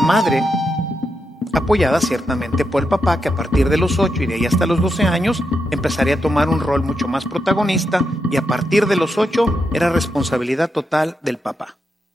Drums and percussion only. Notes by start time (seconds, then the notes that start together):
0.02 taiko mid, taiko high
0.27 taiko mid, taiko high
0.40 taiko high
0.54 taiko mid, taiko high
0.66 taiko mid
0.78 taiko mid
0.91 taiko high
1.03 taiko high
1.42 taiko high
1.54 taiko, taiko low-mid, taiko high, high woodblock
1.67 taiko low-mid
1.78 taiko low-mid, high woodblock
1.91 taiko high, high woodblock
2.03 taiko high, high woodblock
2.28 taiko low-mid, taiko high, high woodblock
2.41 taiko high, high woodblock
2.53 taiko low-mid, taiko high, high woodblock
2.79 taiko low-mid, high woodblock
2.91 taiko high, high woodblock
3.03 taiko low-mid, taiko high, high woodblock
3.29 taiko low-mid, high woodblock
3.40 taiko high, high woodblock
3.52 taiko, taiko low-mid, taiko mid, taiko high, high woodblock
3.67 taiko low-mid, taiko mid
3.79 taiko low-mid, taiko mid, high woodblock
3.90 taiko low-mid, taiko mid, taiko high, high woodblock
4.02 taiko low-mid, taiko mid, taiko high, high woodblock
4.16 taiko low-mid, taiko mid
4.28 taiko high, high woodblock
4.41 taiko low-mid, taiko mid, taiko high, high woodblock
4.52 taiko low-mid, taiko mid, taiko high, high woodblock
4.78 taiko low-mid, taiko mid, high woodblock
4.91 high woodblock
5.02 taiko low-mid, taiko mid, taiko high, high woodblock
5.27 taiko low-mid, taiko mid, high woodblock
5.39 taiko high, high woodblock
5.52 taiko low-mid, taiko high, high woodblock
5.66 taiko low-mid
5.76 taiko low-mid, taiko high, high woodblock
5.89 taiko high, high woodblock
6.01 taiko low-mid, taiko high, high woodblock
6.15 taiko low-mid
6.26 taiko low-mid, taiko high, high woodblock
6.39 taiko low-mid, taiko high, high woodblock
6.51 taiko low-mid, taiko high, high woodblock
6.64 taiko low-mid
6.76 taiko low-mid, taiko high, high woodblock
6.89 taiko low-mid, taiko high, high woodblock
7.01 taiko high, high woodblock
7.26 taiko high, high woodblock
7.38 taiko high, high woodblock
7.50 taiko mid, taiko high, high woodblock
7.63 taiko mid
7.75 taiko mid, taiko high
7.87 taiko high, high woodblock
7.99 taiko mid, taiko high, high woodblock
8.12 taiko mid
8.24 taiko mid, taiko high, high woodblock
8.37 taiko mid, taiko high, high woodblock
8.49 taiko mid, taiko high, high woodblock
8.61 taiko mid
8.73 taiko mid, taiko high, high woodblock
8.86 taiko mid, high woodblock
8.97 taiko high, high woodblock
9.22 taiko high
9.34 taiko high, high woodblock
9.47 taiko, taiko low-mid, taiko high, high woodblock
9.59 taiko low-mid
9.71 taiko low-mid, taiko high, high woodblock
9.83 taiko high, high woodblock
9.96 taiko low-mid, taiko high, high woodblock
10.20 taiko low-mid, taiko high, high woodblock
10.32 taiko high, high woodblock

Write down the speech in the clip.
madre, apoyada ciertamente por el papá, que a partir de los ocho y de ahí hasta los doce años empezaría a tomar un rol mucho más protagonista y a partir de los ocho era responsabilidad total del papá.